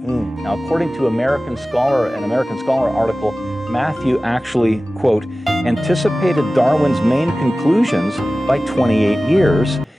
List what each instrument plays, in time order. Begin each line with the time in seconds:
0.08 cello D#2, marimba D4
0.37 marimba C4, soprano saxophone A#4
0.67 cello A#2, marimba D4
0.99 marimba D#4
1.27 cello D#2, marimba F4, soprano saxophone C5
1.56 soprano saxophone D#5
1.72 soprano saxophone D5
1.87 cello A#2, marimba D#4
2.17 marimba D4, soprano saxophone A#4
2.48 marimba C4
2.78 cello C2, marimba D4, soprano saxophone C5
3.08 marimba C4
3.37 cello G2, marimba D4
3.67 marimba D#4
3.96 cello C2, marimba F4
4.57 cello G2, marimba D#4
4.86 marimba D4
5.17 marimba C4
5.46 cello F2, string section F3 F4 A#4, marimba D#4, soprano saxophone F5, frame drum
5.76 marimba D3, soprano saxophone D#5
6.05 cello C3, marimba C4, soprano saxophone D5
6.36 marimba D#4, soprano saxophone C5, frame drum
6.67 cello F2, marimba D4
7.27 cello C3, marimba C4, soprano saxophone A#4, frame drum
7.58 marimba D4
7.88 marimba D#4, soprano saxophone D5
8.17 cello C2, string section C3 A#3, marimba D#4, soprano saxophone C5, frame drum
8.48 marimba D4
8.77 cello G2, marimba C4, soprano saxophone D#5
9.07 marimba D#4, frame drum
9.36 cello C2, marimba D3